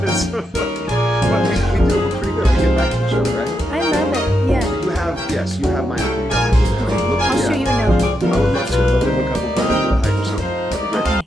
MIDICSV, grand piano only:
0, 0, Header, 1, 2, 480
1, 0, Start_track
1, 0, Tempo, 339175
1, 1244, Time_signature, 4, 2, 24, 8
1, 15860, End_track
2, 0, Start_track
2, 0, Title_t, "Grand piano"
2, 0, Program_c, 0, 0
2, 96, Note_on_c, 0, 58, 66
2, 100, Note_on_c, 0, 61, 64
2, 100, Note_on_c, 0, 63, 59
2, 103, Note_on_c, 0, 53, 62
2, 103, Note_on_c, 0, 65, 69
2, 262, Note_off_c, 0, 58, 0
2, 265, Note_off_c, 0, 61, 0
2, 265, Note_off_c, 0, 63, 0
2, 266, Note_off_c, 0, 53, 0
2, 266, Note_off_c, 0, 65, 0
2, 1733, Note_on_c, 0, 53, 65
2, 1739, Note_on_c, 0, 58, 60
2, 1742, Note_on_c, 0, 60, 57
2, 1746, Note_on_c, 0, 68, 74
2, 1749, Note_on_c, 0, 62, 54
2, 1996, Note_off_c, 0, 53, 0
2, 2000, Note_off_c, 0, 58, 0
2, 2001, Note_off_c, 0, 60, 0
2, 2003, Note_off_c, 0, 68, 0
2, 2005, Note_off_c, 0, 62, 0
2, 2528, Note_on_c, 0, 53, 71
2, 2532, Note_on_c, 0, 58, 62
2, 2537, Note_on_c, 0, 62, 68
2, 2539, Note_on_c, 0, 60, 62
2, 2540, Note_on_c, 0, 68, 73
2, 2679, Note_off_c, 0, 53, 0
2, 2681, Note_off_c, 0, 58, 0
2, 2683, Note_off_c, 0, 62, 0
2, 2684, Note_off_c, 0, 60, 0
2, 2685, Note_off_c, 0, 68, 0
2, 3646, Note_on_c, 0, 60, 56
2, 3653, Note_on_c, 0, 53, 60
2, 3657, Note_on_c, 0, 56, 53
2, 3658, Note_on_c, 0, 67, 67
2, 3662, Note_on_c, 0, 63, 54
2, 3914, Note_off_c, 0, 60, 0
2, 3917, Note_off_c, 0, 53, 0
2, 3919, Note_off_c, 0, 56, 0
2, 3920, Note_off_c, 0, 67, 0
2, 3921, Note_off_c, 0, 63, 0
2, 4402, Note_on_c, 0, 56, 59
2, 4403, Note_on_c, 0, 58, 60
2, 4404, Note_on_c, 0, 60, 51
2, 4414, Note_on_c, 0, 62, 54
2, 4422, Note_on_c, 0, 67, 70
2, 4577, Note_off_c, 0, 56, 0
2, 4577, Note_off_c, 0, 58, 0
2, 4577, Note_off_c, 0, 60, 0
2, 4582, Note_off_c, 0, 62, 0
2, 4587, Note_off_c, 0, 67, 0
2, 5529, Note_on_c, 0, 55, 56
2, 5536, Note_on_c, 0, 58, 52
2, 5542, Note_on_c, 0, 61, 52
2, 5546, Note_on_c, 0, 63, 56
2, 5546, Note_on_c, 0, 65, 65
2, 5816, Note_off_c, 0, 55, 0
2, 5819, Note_off_c, 0, 58, 0
2, 5822, Note_off_c, 0, 61, 0
2, 5824, Note_off_c, 0, 63, 0
2, 5824, Note_off_c, 0, 65, 0
2, 6347, Note_on_c, 0, 55, 70
2, 6349, Note_on_c, 0, 61, 54
2, 6350, Note_on_c, 0, 58, 58
2, 6352, Note_on_c, 0, 63, 64
2, 6354, Note_on_c, 0, 65, 72
2, 6509, Note_off_c, 0, 55, 0
2, 6510, Note_off_c, 0, 61, 0
2, 6511, Note_off_c, 0, 58, 0
2, 6512, Note_off_c, 0, 63, 0
2, 6513, Note_off_c, 0, 65, 0
2, 7965, Note_on_c, 0, 55, 56
2, 7966, Note_on_c, 0, 58, 52
2, 7971, Note_on_c, 0, 66, 62
2, 7975, Note_on_c, 0, 64, 53
2, 7977, Note_on_c, 0, 61, 51
2, 8685, Note_off_c, 0, 55, 0
2, 8685, Note_off_c, 0, 58, 0
2, 8688, Note_off_c, 0, 66, 0
2, 8690, Note_off_c, 0, 64, 0
2, 8691, Note_off_c, 0, 61, 0
2, 10374, Note_on_c, 0, 56, 57
2, 10380, Note_on_c, 0, 58, 63
2, 10382, Note_on_c, 0, 65, 61
2, 10384, Note_on_c, 0, 60, 59
2, 10386, Note_on_c, 0, 62, 57
2, 10639, Note_off_c, 0, 56, 0
2, 10642, Note_off_c, 0, 58, 0
2, 10643, Note_off_c, 0, 65, 0
2, 10644, Note_off_c, 0, 60, 0
2, 10645, Note_off_c, 0, 62, 0
2, 11134, Note_on_c, 0, 62, 70
2, 11135, Note_on_c, 0, 56, 71
2, 11136, Note_on_c, 0, 60, 67
2, 11138, Note_on_c, 0, 53, 76
2, 11141, Note_on_c, 0, 65, 77
2, 11304, Note_off_c, 0, 56, 0
2, 11304, Note_off_c, 0, 62, 0
2, 11305, Note_off_c, 0, 60, 0
2, 11306, Note_off_c, 0, 53, 0
2, 11308, Note_off_c, 0, 65, 0
2, 11622, Note_on_c, 0, 55, 64
2, 11623, Note_on_c, 0, 53, 62
2, 11623, Note_on_c, 0, 59, 61
2, 11630, Note_on_c, 0, 65, 80
2, 11632, Note_on_c, 0, 62, 57
2, 11788, Note_off_c, 0, 53, 0
2, 11788, Note_off_c, 0, 55, 0
2, 11788, Note_off_c, 0, 59, 0
2, 11792, Note_off_c, 0, 65, 0
2, 11793, Note_off_c, 0, 62, 0
2, 12745, Note_on_c, 0, 55, 56
2, 12752, Note_on_c, 0, 50, 65
2, 12752, Note_on_c, 0, 60, 60
2, 12752, Note_on_c, 0, 63, 66
2, 12754, Note_on_c, 0, 58, 63
2, 13025, Note_off_c, 0, 55, 0
2, 13028, Note_off_c, 0, 50, 0
2, 13028, Note_off_c, 0, 60, 0
2, 13028, Note_off_c, 0, 63, 0
2, 13029, Note_off_c, 0, 58, 0
2, 13712, Note_on_c, 0, 50, 51
2, 13713, Note_on_c, 0, 63, 58
2, 13716, Note_on_c, 0, 58, 49
2, 13717, Note_on_c, 0, 55, 50
2, 13726, Note_on_c, 0, 60, 46
2, 13988, Note_off_c, 0, 50, 0
2, 13988, Note_off_c, 0, 63, 0
2, 13990, Note_off_c, 0, 55, 0
2, 13990, Note_off_c, 0, 58, 0
2, 13995, Note_off_c, 0, 60, 0
2, 15860, End_track
0, 0, End_of_file